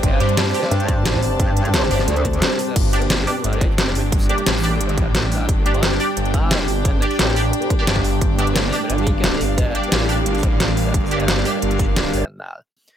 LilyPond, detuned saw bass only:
\new Staff \with { instrumentName = "Detuned saw bass" } { \clef bass \time 4/4 \key g \minor \tempo 4 = 176 g,,8 g,4 r4. a,,4 | r4. g,,8 r2 | g,,4. r8 g,,4. g,,8~ | g,,8 r8 a,,4 g,,8 a,,8 a,,4 |
g,,4. r8 g,,4. g,,8~ | g,,8 r8 a,,4 r4 g,,4 | g,,4. r8 g,,4. g,,8~ | g,,8 r8 a,,4 g,,8 a,,8 a,,4 |
g,,4. r8 g,,4. g,,8 | }